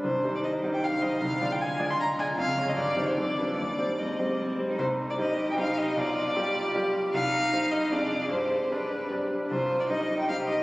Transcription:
<<
  \new Staff \with { instrumentName = "Violin" } { \time 3/4 \key c \minor \tempo 4 = 153 c''8. d''16 ees''8. g''16 f''8 ees''8 | f''8. g''16 aes''8. c'''16 bes''8 aes''8 | f''8. ees''16 d''8. c''16 d''4 | d''4 ees''4 r4 |
c''8. d''16 ees''8. g''16 f''8 ees''8 | d''2~ d''8 r8 | f''4. ees''8 d''4 | c''4 b'4 r4 |
c''8. d''16 ees''8. g''16 f''8 ees''8 | }
  \new Staff \with { instrumentName = "Cello" } { \time 3/4 \key c \minor ees2. | d2. | des4 ees4 g4~ | g4 aes8. bes16 c'8. ees'16 |
r4 g'4 ees'4 | f'4 g'2 | ees'2 aes'4 | g'2~ g'8 r8 |
f'4 ees'4 g'4 | }
  \new Staff \with { instrumentName = "Grand piano" } { \time 3/4 \key c \minor c,8 <g ees' c''>4 <g ees' c''>4 <g ees' c''>8 | c,8 <aes f' d''>4 <aes f' d''>4 <aes f' d''>8 | f,8 <aes f' des''>8 g,8 <g ees' c''>8 f,8 <g d' b'>8 | ees,8 <g c' c''>4 <g c' c''>4 <g c' c''>8 |
c,4 <g ees' c''>4 <g ees' c''>4 | b,,4 <g f' g'>4 <g f' g'>4 | c,4 <g ees' c''>4 <f, aes d' d''>4 | g,4 <g d' d''>4 <g d' d''>4 |
c,4 <g ees' c''>4 <g ees' c''>4 | }
>>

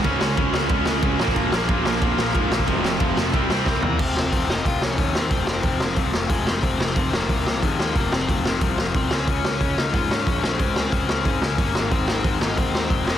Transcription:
<<
  \new Staff \with { instrumentName = "Lead electric guitar" } { \time 4/4 \key f \minor \tempo 4 = 182 r1 | r1 | r2. <bes bes'>4 | <c' c''>4. <ees' ees''>8 <f' f''>8 <des' des''>4 <c' c''>8~ |
<c' c''>8 <c' c''>2 r8 <aes aes'>4 | <c' c''>4. <bes bes'>4. <aes aes'>4 | <bes bes'>8 <c' c''>2 r8 <c' c''>4 | <des' des''>4. <ees' ees''>8 <f' f''>8 <des' des''>4 <c' c''>8~ |
<c' c''>8 <c' c''>2 r8 <bes bes'>4 | <c' c''>4. <ees' ees''>8 <c' c''>4. <c' c''>8 | }
  \new Staff \with { instrumentName = "Distorted electric guitar" } { \clef bass \time 4/4 \key f \minor <des aes des'>2.~ <des aes des'>8 <bes, f bes>8~ | <bes, f bes>2.~ <bes, f bes>8 r8 | <f, c f>2 <c g c'>2 | r1 |
r1 | r1 | r1 | r1 |
r1 | r1 | }
  \new Staff \with { instrumentName = "Overdriven electric guitar" } { \clef bass \time 4/4 \key f \minor <des aes des'>8 <des aes des'>8 <des aes des'>8 <des aes des'>8 <des aes des'>8 <des aes des'>8 <des aes des'>8 <bes, f bes>8 | <bes, f bes>8 <bes, f bes>8 <bes, f bes>8 <bes, f bes>8 <bes, f bes>8 <bes, f bes>8 <bes, f bes>8 <bes, f bes>8 | <f, c f>8 <f, c f>8 <f, c f>8 <f, c f>8 <c g c'>8 <c g c'>8 <c g c'>8 <c g c'>8 | r1 |
r1 | r1 | r1 | r1 |
r1 | r1 | }
  \new Staff \with { instrumentName = "Distorted electric guitar" } { \clef bass \time 4/4 \key f \minor <des aes des'>8 <des aes des'>8 <des aes des'>8 <des aes des'>8 <des aes des'>8 <des aes des'>8 <des aes des'>8 <bes, f bes>8 | <bes, f bes>8 <bes, f bes>8 <bes, f bes>8 <bes, f bes>8 <bes, f bes>8 <bes, f bes>8 <bes, f bes>8 <bes, f bes>8 | <f, c f>8 <f, c f>8 <f, c f>8 <f, c f>8 <c g c'>8 <c g c'>8 <c g c'>8 <c g c'>8 | <f, c f>4 <f, c f>8 <f, c f>8 <f, c f>4 <f, c f>8 <f, c f>8 |
<f, c f>4 <f, c f>8 <f, c f>8 <f, c f>4 <f, c f>8 <f, c f>8 | <f, c f>4 <f, c f>8 <f, c f>8 <f, c f>4 <f, c f>8 <f, c f>8 | <f, c f>4 <f, c f>8 <f, c f>8 <f, c f>4 <f, c f>8 <des aes des'>8 | <des aes des'>4 <des aes des'>8 <des aes des'>8 <des aes des'>4 <des aes des'>8 <des aes des'>8 |
<des aes des'>4 <des aes des'>8 <des aes des'>8 <des aes des'>4 <des aes des'>8 <aes, ees aes>8 | <aes, ees aes>4 <aes, ees aes>8 <aes, ees aes>8 <aes, ees aes>4 <aes, ees aes>8 <aes, ees aes>8 | }
  \new Staff \with { instrumentName = "Picked electric bass" } { \clef bass \time 4/4 \key f \minor des,8 des,8 des,8 des,8 des,8 des,8 des,8 bes,,8 | bes,,8 bes,,8 bes,,8 bes,,8 bes,,8 bes,,8 aes,8 bes,,8 | f,,8 f,,8 f,,8 f,,8 c,8 c,8 c,8 e,8 | f,,8 f,,8 f,,8 f,,8 c,4 ees,4 |
f,,4 f,,8 f,,8 c,8 f,,8 f,,4 | f,,8 f,,8 f,,8 f,,8 c,4 ees,4 | f,,4 f,,8 f,,8 c,8 f,,8 c,8 des,8 | des,8 des,8 des,8 des,8 aes,4 bes,,4 |
des,4 des,8 des,8 aes,8 des,8 g,,8 aes,,8 | aes,,8 aes,,8 aes,,8 aes,,8 ees,4 f,,4 | }
  \new DrumStaff \with { instrumentName = "Drums" } \drummode { \time 4/4 <bd cymr>8 sn8 <bd cymr>8 sn8 <bd cymr>8 sn8 <bd cymr>8 sn16 bd16 | <bd cymr>8 sn8 <bd cymr>8 sn8 <bd cymr>8 sn8 <bd cymr>8 sn16 bd16 | <bd cymr>8 sn8 <bd cymr>8 sn8 <bd cymr>8 sn8 <bd sn>8 tomfh8 | <cymc bd>8 sn8 <hho bd>8 sn8 <hho bd>8 sn8 <hho bd>8 sn8 |
<hho bd>8 sn8 <hho bd>8 sn8 <hho bd>8 sn8 <hho bd>8 sn8 | <hho bd>8 sn8 <hho bd>8 sn8 <hho bd>8 sn8 <hho bd>8 sn8 | <hho bd>8 sn8 <hho bd>8 sn8 <hho bd>8 sn8 <hho bd>8 sn8 | <hho bd>8 sn8 <hho bd>8 sn8 <hho bd>8 sn8 <hho bd>8 sn8 |
<hho bd>8 sn8 <hho bd>8 sn8 <hho bd>8 sn8 <hho bd>8 sn8 | <hho bd>8 sn8 <hho bd>8 sn8 <hho bd>8 sn8 <hho bd>8 sn8 | }
>>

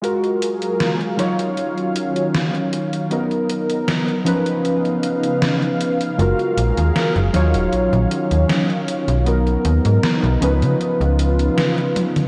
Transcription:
<<
  \new Staff \with { instrumentName = "Synth keys" } { \time 4/4 \key fis \major \tempo 4 = 78 <gis eis' fis' ais'>4. <fis dis' eis' cis''>2~ <fis dis' eis' cis''>8 | <fis b dis' ais'>4. <eis cis' dis' b'>2~ <eis cis' dis' b'>8 | <gis eis' fis' ais'>4. <fis dis' eis' cis''>2~ <fis dis' eis' cis''>8 | <fis b dis' ais'>4. <eis cis' dis' b'>2~ <eis cis' dis' b'>8 | }
  \new Staff \with { instrumentName = "Analog synth pad" } { \time 4/4 \key fis \major << { <fis ais' eis''>4. <dis fis cis'>2~ <dis fis cis'>8 | <dis' ais'>4. <cis eis''>2~ <cis eis''>8 | <fis ais'>4. <dis fis cis'>2~ <dis fis cis'>8 | <dis' ais'>4. <cis eis'>2~ <cis eis'>8 | } \\ { gis'4. r2 r8 | b4. dis'2~ dis'8 | gis'4. r2 r8 | b1 | } >> }
  \new Staff \with { instrumentName = "FM bass" } { \clef bass \time 4/4 \key fis \major r1 | r1 | fis,,16 r16 ais,,16 dis,16 r16 fis,,16 dis,16 dis,,16 ais,,16 ais,,16 r16 dis,16 r8. b,,16~ | b,,8 dis,16 gis,16 r16 b,,16 cis,16 cis16 r16 cis,8. r4 | }
  \new DrumStaff \with { instrumentName = "Drums" } \drummode { \time 4/4 hh16 hh16 hh16 hh16 <hh sn>16 hh16 <hh sn>16 hh16 hh16 hh16 hh16 hh16 <hh sn>16 hh16 hh16 hh16 | hh16 hh16 hh16 hh16 <hh sn>16 hh16 hh16 hh16 hh16 hh16 hh16 hh16 <hh sn>16 hh16 hh16 hh16 | hh16 hh16 hh16 hh16 <hh sn>16 hh16 <hh sn>16 hh16 hh16 hh16 hh16 hh16 <hh sn>16 hh16 hh16 hh16 | hh16 hh16 hh16 hh16 <hh sn>16 hh16 hh16 hh16 hh16 hh16 hh16 hh16 <hh sn>16 hh16 <hh tommh>16 <hh toml>16 | }
>>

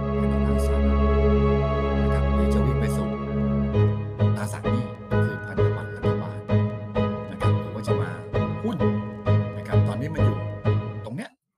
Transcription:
<<
  \new Staff \with { instrumentName = "Harp" } { \time 4/4 \key des \lydian \tempo 4 = 65 r2 <aes'' aes'''>4. g'''8~ | g'''4. ges'''2~ ges'''8~ | ges'''2.~ ges'''8 ees'''8 | }
  \new Staff \with { instrumentName = "Violin section" } { \time 4/4 \key des \lydian fes''1 | ees''8 ees''8 ees''8 ees''8 ees''8 ees''8 ees''8 ees''8 | ees''8 ees''8 ees''8 ees''8 ees''8 ees''8 ees''8 ees''8 | }
  \new Staff \with { instrumentName = "Violin section" } { \time 4/4 \key des \lydian des''1 | ces''8 ces''8 ces''8 ces''8 ces''8 ces''8 ces''8 ces''8 | ces''8 ces''8 ces''8 ces''8 ces''8 ces''8 ces''8 ces''8 | }
  \new Staff \with { instrumentName = "Viola section" } { \time 4/4 \key des \lydian aes'1 | aes'8 aes'8 aes'8 aes'8 aes'8 aes'8 aes'8 aes'8 | aes'8 aes'8 aes'8 aes'8 aes'8 aes'8 aes'8 aes'8 | }
  \new Staff \with { instrumentName = "Cello section" } { \clef bass \time 4/4 \key des \lydian des,1 | aes,8 aes,8 aes,8 aes,8 aes,8 aes,8 aes,8 aes,8 | aes,8 aes,8 aes,8 aes,8 aes,8 aes,8 aes,8 aes,8 | }
  \new Staff \with { instrumentName = "Double bass section" } { \clef bass \time 4/4 \key des \lydian des,1 | aes,,8 aes,,8 aes,,8 aes,,8 aes,,8 aes,,8 aes,,8 aes,,8 | aes,,8 aes,,8 aes,,8 aes,,8 aes,,8 aes,,8 aes,,8 aes,,8 | }
>>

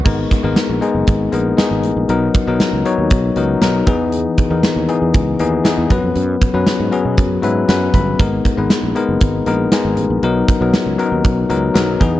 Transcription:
<<
  \new Staff \with { instrumentName = "Tine electric piano" } { \time 4/4 \key gis \minor \tempo 4 = 118 << { r1 | r1 | r1 | r2 r8 e''8 fis''8 b''8 |
r1 | r1 | } \\ { <gis b dis' ais'>8. <gis b dis' ais'>8. <gis b dis' gis'>4 <gis b dis' ais'>8 <gis b dis' gis'>4 | <fis b dis' ais'>8. <fis b dis' ais'>8. <fis b dis' cis''>4 <fis b dis' ais'>8 <fis b dis' ais'>8 <e b dis' gis'>8~ | <e b dis' gis'>8. <e b dis' ais'>8. <e b dis' gis'>4 <e b dis' gis'>8 <e b dis' gis'>8 <fis b cis' b'>8~ | <fis b cis' b'>8. <fis b cis' b'>8. <fis b cis' gis'>4 <fis b cis' b'>8 <fis b cis' b'>4 |
<gis b dis' ais'>8. <gis b dis' b'>8. <gis b dis' ais'>4 <gis b dis' ais'>8 <gis b dis' gis'>4 | <fis b dis' ais'>8. <fis b dis' ais'>8. <fis b cis' dis' ais'>4 <fis b dis' ais'>8 <fis b dis' ais'>8 <e b dis' gis'>8 | } >> }
  \new Staff \with { instrumentName = "Fretless electric bass" } { \clef bass \time 4/4 \key gis \minor gis,,8 r16 gis,,16 r16 ais,,16 r16 fis,,16 gis,,8 ais,,8 r16 gis,,16 a,,16 ais,,16 | b,,8 r16 b,,16 r16 cis,16 r16 dis,16 b,,8 cis,8 b,,8 e,8~ | e,8 r16 e,16 r16 dis,16 r16 e,16 cis,8 dis,8 r16 e,16 fis,16 eis,16 | fis,8 r16 fis,16 r16 gis,16 r16 b,16 fis,8 gis,8 fis,8 g,,8 |
gis,,8 r16 gis,,16 r16 ais,,16 r16 fis,,16 gis,,8 ais,,8 r16 gis,,16 a,,16 ais,,16 | b,,8 r16 b,,16 r16 cis,16 r16 dis,16 b,,8 cis,8 b,,8 e,8 | }
  \new DrumStaff \with { instrumentName = "Drums" } \drummode { \time 4/4 <cymc bd>8 <hh bd>8 <hh sn>8 hh8 <hh bd>8 hh8 <hh sn>8 hh8 | hh8 <hh bd>8 <hh sn>8 hh8 <hh bd>8 hh8 <hh sn>8 <hh bd>8 | hh8 <hh bd>8 <hh sn>8 hh8 <hh bd>8 hh8 <hh sn>8 <hh bd>8 | hh8 <hh bd>8 <hh sn>8 hh8 <hh bd>8 hh8 <hh sn>8 <hh bd>8 |
<hh bd>8 <hh bd>8 <hh sn>8 hh8 <hh bd>8 hh8 <hh sn>8 hh8 | hh8 <hh bd>8 <hh sn>8 hh8 <hh bd>8 hh8 <hh sn>8 <hh bd>8 | }
>>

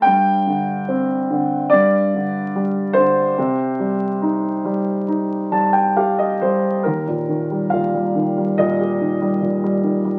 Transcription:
<<
  \new Staff \with { instrumentName = "Grand piano" } { \time 4/4 \key c \minor \tempo 4 = 72 << { r1 | r2 r8 a''16 g''16 f''16 ees''16 c''8 | \key ees \major r1 | } \\ { g''2 d''4. c''8~ | c''2. r4 | bes'4 f''4 ees''2 | } >> }
  \new Staff \with { instrumentName = "Grand piano" } { \clef bass \time 4/4 \key c \minor g,8 d8 c'8 d8 g,8 d8 g8 d8 | c8 g8 ees'8 g8 ees'8 g8 g'8 g8 | \key ees \major ees,16 bes,16 ees16 g16 bes,16 g16 ees16 g16 bes,16 g'16 ees16 g16 bes,16 g16 ees16 g16 | }
>>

